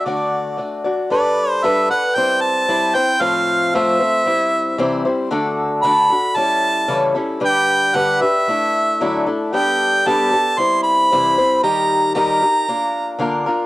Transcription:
0.05 0.58 D3 medium
0.05 0.56 A3 medium
0.05 0.57 D4 medium
0.05 0.58 F#4 medium
0.05 0.84 D5 medium
0.05 0.58 D5 medium
0.57 0.84 A3 soft
0.57 0.84 D4 medium
0.57 0.84 F#4 medium
0.57 0.83 D5 medium
0.84 1.10 D4 soft
0.84 1.11 F#4 soft
0.84 1.11 D5 medium
1.10 1.63 G3 medium
1.10 1.62 D4 medium
1.10 1.63 A4 medium
1.10 1.64 B4 medium
1.10 1.51 D5 medium
1.51 1.65 C5 medium
1.64 1.90 G3 medium
1.64 1.90 D4 loud
1.64 1.89 A4 medium
1.64 1.88 B4 medium
1.64 1.90 E5 loud
1.90 2.17 D4 soft
1.90 2.16 A4 soft
1.90 2.16 B4 medium
1.90 2.17 F#5 loud
2.15 2.67 G3 medium
2.15 2.67 C4 medium
2.15 2.68 E4 medium
2.15 2.68 C5 medium
2.15 2.43 G5 medium
2.41 2.96 A5 loud
2.68 2.95 G3 medium
2.68 2.95 C4 medium
2.68 2.94 E4 medium
2.68 2.94 C5 medium
2.95 3.20 C4 soft
2.95 3.21 E4 soft
2.95 3.20 C5 medium
2.95 3.23 G5 loud
3.20 3.73 A2 medium
3.20 3.73 F3 medium
3.20 3.74 A3 medium
3.20 3.74 C4 medium
3.20 3.74 F4 medium
3.20 3.74 C5 medium
3.20 3.76 F5 loud
3.74 4.00 A2 medium
3.74 4.00 F3 medium
3.74 4.01 A3 medium
3.74 4.00 C4 loud
3.74 4.00 F4 medium
3.74 3.98 C5 medium
3.74 5.06 E5 loud
3.99 4.25 A3 soft
3.99 4.25 C4 soft
3.99 4.27 F4 medium
3.99 4.26 C5 medium
4.26 4.78 G3 medium
4.26 4.78 C4 medium
4.26 4.79 E4 medium
4.26 4.79 C5 medium
4.78 5.05 C3 medium
4.78 5.05 E3 loud
4.78 5.05 G3 loud
4.78 5.05 C4 loud
4.78 5.04 E4 medium
4.78 5.04 C5 medium
5.05 5.31 G3 medium
5.05 5.31 C4 medium
5.05 5.31 E4 medium
5.05 5.31 C5 medium
5.31 5.82 D3 medium
5.31 5.83 A3 medium
5.31 5.83 D4 loud
5.31 5.83 F#4 medium
5.31 5.84 A4 loud
5.83 6.10 D3 medium
5.83 6.11 A3 medium
5.83 6.11 D4 medium
5.83 6.11 F#4 loud
5.83 6.09 A4 loud
5.83 6.38 B5 loud
6.10 6.37 D4 soft
6.10 6.37 F#4 medium
6.10 6.37 A4 medium
6.36 6.87 G3 medium
6.36 6.87 C#4 medium
6.36 6.88 E4 medium
6.36 6.88 A4 medium
6.36 7.16 A5 loud
6.88 7.15 C#3 medium
6.88 7.15 E3 medium
6.88 7.15 G3 medium
6.88 7.15 C#4 medium
6.88 7.14 E4 medium
6.88 7.13 A4 medium
7.15 7.40 G3 soft
7.15 7.40 C#4 medium
7.15 7.41 E4 medium
7.15 7.41 A4 medium
7.40 7.93 D3 medium
7.40 7.94 G3 medium
7.40 7.94 D4 medium
7.40 7.94 G4 medium
7.40 7.94 B4 medium
7.46 7.97 G5 loud
7.94 8.21 D3 medium
7.94 8.21 G3 medium
7.94 8.21 D4 medium
7.94 8.21 G4 medium
7.94 8.20 B4 medium
7.94 8.23 F#5 loud
8.21 8.48 D4 soft
8.21 8.48 G4 soft
8.21 8.47 B4 medium
8.21 9.26 E5 loud
8.48 9.00 A3 medium
8.48 9.00 D4 medium
8.48 9.01 E4 medium
8.48 9.01 A4 medium
9.01 9.27 D3 medium
9.01 9.27 F#3 medium
9.01 9.27 A3 medium
9.01 9.27 D4 medium
9.01 9.26 E4 medium
9.01 9.25 A4 medium
9.26 9.53 A3 medium
9.26 9.53 D4 medium
9.26 9.53 E4 medium
9.26 9.53 A4 medium
9.52 10.05 G3 medium
9.52 10.05 B3 medium
9.52 10.05 D4 medium
9.52 10.06 G4 medium
9.52 10.06 A4 medium
9.52 10.09 G5 medium
10.06 10.32 G3 medium
10.06 10.32 B3 medium
10.06 10.32 D4 medium
10.06 10.31 G4 medium
10.06 10.30 A4 medium
10.06 10.61 A5 loud
10.31 10.58 D4 soft
10.31 10.58 G4 soft
10.31 10.57 A4 medium
10.58 11.11 G3 medium
10.58 11.11 C4 medium
10.58 11.11 E4 medium
10.58 11.12 C5 medium
10.58 10.83 C6 loud
10.83 11.59 B5 loud
11.12 11.38 C3 medium
11.12 11.38 E3 medium
11.12 11.38 G3 medium
11.12 11.38 C4 medium
11.12 11.38 E4 medium
11.12 11.37 C5 medium
11.38 11.63 G3 soft
11.38 11.63 C4 soft
11.38 11.63 E4 medium
11.38 11.64 C5 medium
11.63 12.14 D#3 medium
11.63 12.14 G3 medium
11.63 12.15 D#4 medium
11.63 12.15 G4 medium
11.63 12.16 A#4 medium
11.63 12.12 A#5 loud
12.15 12.42 D#3 medium
12.15 12.42 G3 medium
12.15 12.41 D#4 medium
12.15 12.41 G4 medium
12.15 12.40 A#4 loud
12.15 13.17 A#5 loud
12.41 12.68 D#4 soft
12.41 12.68 G4 medium
12.41 12.68 A#4 medium
12.68 13.18 A#3 medium
12.68 13.18 D4 medium
12.68 13.19 F4 medium
12.68 13.20 A#4 medium
13.18 13.46 D3 medium
13.18 13.47 A#3 medium
13.18 13.47 D4 medium
13.18 13.46 F4 medium
13.18 13.45 A#4 loud
13.46 13.65 D4 medium
13.46 13.65 F4 medium
13.46 13.65 A#4 medium

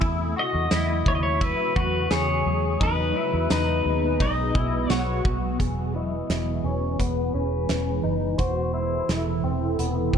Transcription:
0.00 0.32 E2 loud
0.00 2.78 C#3 medium
0.00 2.78 F#3 medium
0.00 2.77 A3 medium
0.00 0.36 E4 loud
0.00 2.78 F#4 medium
0.00 kick loud
0.00 ride medium
0.36 0.71 F#4 medium
0.36 1.10 D#5 loud
0.54 0.70 E2 loud
0.71 1.02 E2 medium
0.71 1.40 E4 medium
0.71 snare loud
0.71 ride medium
0.71 tambourine medium
1.06 1.52 D#2 medium
1.06 1.14 C#5 loud
1.06 kick loud
1.15 1.21 D#5 medium
1.23 1.43 C#5 medium
1.41 1.75 E4 medium
1.41 1.77 B4 loud
1.41 kick medium
1.41 ride medium
1.76 2.07 E2 medium
1.76 2.10 F#4 medium
1.76 2.13 B4 medium
1.76 kick loud
2.11 2.42 E2 loud
2.11 2.81 G#4 medium
2.11 2.83 C#5 medium
2.11 snare loud
2.11 ride medium
2.11 tambourine medium
2.46 2.77 E2 loud
2.80 3.11 E2 loud
2.80 5.57 B2 medium
2.80 5.57 B3 medium
2.80 3.16 D#4 medium
2.80 5.57 B4 medium
2.80 3.48 B4 medium
2.80 kick loud
2.80 ride medium
3.16 3.51 E4 medium
3.34 3.49 E2 loud
3.50 3.81 E2 loud
3.50 4.19 D#4 medium
3.50 4.23 B4 medium
3.50 snare loud
3.50 ride medium
3.50 tambourine medium
3.85 4.16 D#2 medium
4.20 4.51 B1 medium
4.20 4.55 D#4 medium
4.20 4.92 D#5 medium
4.20 kick medium
4.20 ride medium
4.55 4.86 B1 loud
4.55 4.90 E4 medium
4.55 kick loud
4.90 5.21 B1 medium
4.90 5.59 F#4 medium
4.90 5.22 C#5 medium
4.90 snare loud
4.90 ride medium
4.90 tambourine medium
5.25 5.56 B1 medium
5.25 kick loud
5.59 6.21 E1 medium
5.59 10.18 E3 medium
5.59 8.36 G#3 medium
5.59 8.36 B3 medium
5.59 8.36 G#4 medium
5.59 5.94 G#4 medium
5.59 8.36 B4 medium
5.59 kick medium
5.59 closed hi-hat medium
5.95 6.64 E4 medium
5.95 6.66 D#5 medium
6.29 6.60 E1 medium
6.29 snare medium
6.29 closed hi-hat medium
6.64 6.95 E1 medium
6.64 6.99 C#4 medium
6.64 7.01 C#5 medium
6.99 7.30 E1 medium
6.99 7.34 B3 medium
6.99 7.34 B4 medium
6.99 kick medium
6.99 closed hi-hat medium
7.34 7.65 E1 medium
7.34 8.03 C#4 medium
7.34 8.38 B4 medium
7.69 8.00 E1 medium
7.69 snare medium
7.69 closed hi-hat medium
8.03 8.35 F#1 medium
8.03 8.39 D#4 medium
8.38 9.00 E1 medium
8.38 10.18 C3 medium
8.38 10.18 A3 medium
8.38 10.18 E4 medium
8.38 8.73 F#4 medium
8.38 10.18 A4 medium
8.38 8.73 C5 medium
8.38 kick medium
8.38 closed hi-hat medium
8.74 9.43 E4 medium
8.74 9.10 C5 medium
9.09 9.40 E1 medium
9.09 9.75 E5 medium
9.09 snare loud
9.09 closed hi-hat medium
9.44 9.75 E1 medium
9.44 9.78 C4 medium
9.79 10.09 E1 medium
9.79 10.14 B3 medium
9.79 closed hi-hat medium
10.13 10.18 E1 medium
10.13 10.18 C4 medium
10.13 kick medium

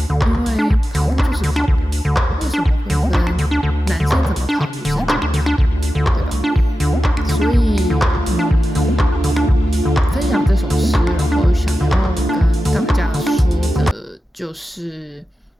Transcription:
0.10 0.42 D2 medium
0.10 0.23 D3 medium
0.21 0.36 D2 medium
0.21 kick loud
0.21 clap loud
0.34 0.38 D4 medium
0.34 clap soft
0.46 0.56 C2 medium
0.46 open hi-hat loud
0.59 0.68 D4 loud
0.70 0.75 D3 loud
0.70 kick loud
0.83 open hi-hat medium
0.95 1.28 D2 loud
0.95 1.09 D3 medium
0.95 open hi-hat loud
1.07 1.14 D4 loud
1.19 1.26 D4 loud
1.19 kick loud
1.19 clap loud
1.32 1.64 D2 medium
1.32 1.36 D4 medium
1.44 1.50 D3 medium
1.44 open hi-hat loud
1.56 1.66 D4 loud
1.56 finger snap medium
1.68 2.01 D2 medium
1.68 1.75 D3 medium
1.68 kick loud
1.92 open hi-hat loud
2.05 2.37 D2 medium
2.05 2.18 D3 medium
2.16 2.31 D2 medium
2.16 kick loud
2.16 clap loud
2.29 2.33 D4 medium
2.41 2.51 C2 medium
2.41 open hi-hat medium
2.54 2.63 D4 loud
2.65 2.70 D3 loud
2.65 kick loud
2.90 3.23 D2 loud
2.90 3.04 D3 medium
2.90 open hi-hat loud
3.02 3.09 D4 loud
3.14 3.21 D4 loud
3.14 kick loud
3.14 clap loud
3.27 3.59 D2 medium
3.27 3.31 D4 medium
3.27 finger snap medium
3.39 3.46 D3 medium
3.39 open hi-hat loud
3.51 3.61 D4 loud
3.63 3.96 D2 loud
3.63 3.70 D3 medium
3.87 finger snap medium
3.87 open hi-hat loud
4.00 4.32 D2 medium
4.00 4.13 D3 medium
4.11 4.26 D2 medium
4.11 clap loud
4.24 4.28 D4 medium
4.24 clap soft
4.36 4.46 C2 medium
4.36 open hi-hat loud
4.49 4.59 D4 loud
4.61 4.65 D3 loud
4.73 open hi-hat medium
4.85 5.18 D1 loud
4.85 4.99 D3 medium
4.85 open hi-hat loud
4.98 5.04 D4 loud
5.09 5.16 D4 loud
5.09 clap loud
5.22 5.54 D2 medium
5.22 5.26 D4 medium
5.22 finger snap medium
5.34 5.41 D3 medium
5.34 open hi-hat loud
5.46 5.56 D4 loud
5.46 finger snap medium
5.58 5.91 D2 medium
5.58 5.65 D3 medium
5.58 13.91 A3 medium
5.58 13.35 D4 medium
5.58 13.37 F4 medium
5.58 kick loud
5.83 open hi-hat loud
5.95 6.28 D2 medium
5.95 6.08 D3 medium
6.07 6.21 D2 medium
6.07 kick loud
6.07 clap loud
6.19 6.23 D4 medium
6.31 6.41 C2 medium
6.31 open hi-hat loud
6.44 6.54 D4 loud
6.56 6.60 D3 loud
6.56 kick loud
6.80 7.13 D2 loud
6.80 6.94 D3 medium
6.80 open hi-hat loud
6.93 6.99 D4 loud
7.04 7.11 D4 loud
7.04 kick loud
7.04 clap loud
7.17 7.50 D2 medium
7.17 7.21 D4 medium
7.17 finger snap medium
7.29 7.36 D3 medium
7.29 open hi-hat loud
7.41 7.51 D4 loud
7.53 7.86 D2 loud
7.53 7.60 D3 medium
7.53 kick loud
7.78 finger snap medium
7.78 open hi-hat loud
7.90 8.23 D2 medium
7.90 8.04 D3 medium
8.02 8.16 D2 medium
8.02 kick loud
8.02 clap loud
8.14 8.19 D4 medium
8.14 clap soft
8.26 8.37 C2 medium
8.26 open hi-hat loud
8.39 8.49 D4 loud
8.51 8.55 D3 loud
8.51 kick loud
8.63 open hi-hat medium
8.75 9.08 D2 loud
8.75 8.89 D3 medium
8.75 open hi-hat loud
8.88 8.94 D4 loud
8.99 9.07 D4 loud
8.99 kick loud
8.99 clap loud
9.12 9.45 D2 medium
9.12 9.16 D4 medium
9.24 9.31 D3 medium
9.24 open hi-hat loud
9.36 9.46 D4 loud
9.36 finger snap medium
9.48 9.81 D2 loud
9.48 9.55 D3 medium
9.48 kick loud
9.73 open hi-hat loud
9.85 10.18 D2 medium
9.85 9.99 D3 medium
9.97 10.11 D2 medium
9.97 kick loud
9.97 clap loud
10.10 10.14 D4 medium
10.22 10.32 C2 medium
10.22 open hi-hat loud
10.34 10.44 D4 loud
10.46 10.50 D3 loud
10.46 kick loud
10.70 11.03 D2 loud
10.70 10.84 D3 medium
10.70 open hi-hat loud
10.83 10.89 D4 loud
10.94 11.02 D4 loud
10.94 kick loud
10.94 clap loud
11.07 11.40 D2 medium
11.07 11.11 D4 medium
11.07 finger snap medium
11.19 11.26 D3 medium
11.19 open hi-hat loud
11.32 11.42 D4 loud
11.43 11.77 D2 medium
11.43 11.50 D3 medium
11.43 kick loud
11.68 finger snap medium
11.68 open hi-hat loud
11.80 12.13 D2 medium
11.80 11.94 D3 medium
11.92 12.06 D2 medium
11.92 kick loud
11.92 clap loud
12.04 12.09 D4 medium
12.04 clap soft
12.17 12.27 C2 medium
12.17 open hi-hat loud
12.29 12.39 D4 loud
12.41 12.45 D3 loud
12.41 kick loud
12.54 open hi-hat medium
12.65 12.76 D2 medium
12.65 12.79 D3 medium
12.65 open hi-hat loud
12.78 12.85 D4 loud
12.89 12.97 D4 loud
12.89 kick loud
12.89 clap loud
13.02 13.12 A1 medium
13.02 13.06 D4 medium
13.14 13.21 D3 medium
13.14 open hi-hat loud
13.27 13.37 D4 loud
13.27 finger snap medium
13.39 13.72 D2 medium
13.39 13.46 D3 medium
13.39 13.91 C4 medium
13.39 13.91 G4 medium
13.39 kick loud
13.39 closed hi-hat medium
13.51 closed hi-hat soft
13.63 open hi-hat loud
13.76 13.91 D2 medium
13.76 13.89 D3 medium
13.87 13.91 D2 medium
13.87 kick loud
13.87 clap loud
13.87 closed hi-hat medium

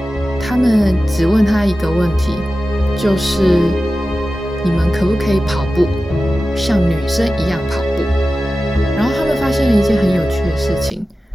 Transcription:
0.00 0.77 C#2 medium
0.00 0.76 G#4 medium
0.00 0.77 C#5 medium
0.00 0.76 E5 medium
0.00 0.32 G#5 soft
0.00 0.33 A#5 soft
0.00 0.33 C6 soft
0.15 taiko medium
0.81 6.06 C#2 soft
0.81 6.06 C#2 medium
0.81 6.07 C#2 medium
0.81 2.09 C#3 medium
0.81 1.14 G#3 medium
0.81 1.14 D#4 soft
0.81 6.06 G#4 soft
0.81 6.10 C5 medium
0.81 6.06 D#5 soft
0.81 5.62 D#6 soft
0.81 taiko medium
1.25 5.15 D#6 soft
1.47 taiko medium
1.69 5.62 C6 soft
2.14 taiko medium
2.80 taiko medium
3.46 3.79 G#3 medium
3.46 3.79 D#4 medium
3.46 taiko medium
3.89 6.54 C6 soft
4.12 taiko medium
4.78 taiko medium
5.44 taiko mid medium
5.66 taiko low-mid medium
5.88 taiko low medium
6.09 10.90 C#2 medium
6.09 7.38 C#3 medium
6.09 6.43 G#3 medium
6.09 6.43 E4 medium
6.09 10.90 G#4 medium
6.09 10.90 C#5 medium
6.09 10.90 E5 medium
6.09 10.90 G#6 soft
6.09 taiko medium
6.76 taiko medium
6.98 9.93 A6 soft
7.42 taiko medium
8.09 taiko medium
8.75 9.08 G#3 medium
8.75 9.08 E4 medium
8.75 taiko medium
9.41 taiko medium
9.93 10.90 A#6 soft
10.07 taiko medium
10.73 taiko medium

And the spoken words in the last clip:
他们只问他一个问题，就是你们可不可以跑步，像女生一样跑步？然后他们发现了一件很有趣的事情，